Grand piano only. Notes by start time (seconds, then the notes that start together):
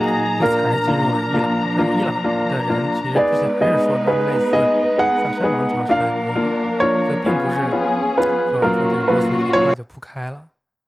Already playing: G#4
0.43 A#4
3.17 D5
3.62 D#5
4.07 B4
4.53 D#5
4.99 F#5
5.91 F5
6.80 C#5
8.18 B4
8.62 A#4
9.08 B4
9.53 C#5